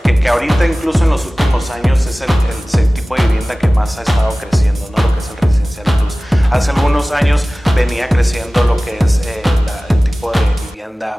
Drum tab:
RD |----------------|----------------|----------------|----------------|
HH |xxoxxxoxxxoxxxox|xxoxxxoxxxoxxxox|xxoxxxoxxxoxxxox|xxoxxxoxxxoxxxox|
CP |----x-------x---|----x-------x---|----x-------x---|----x----x--x---|
BD |o---o---o---o---|o---o---o---o---|o---o---o---o---|o---o---o-o-o---|

RD |x-x-x-x-x-x-x-x-|x-x-x-x-x-x-x-x-|
HH |xxoxxxoxxxoxxxox|xxoxxxoxxxoxxxox|
CP |----x-------x---|----x-------x---|
BD |o---o---o---o---|o---o---o---o---|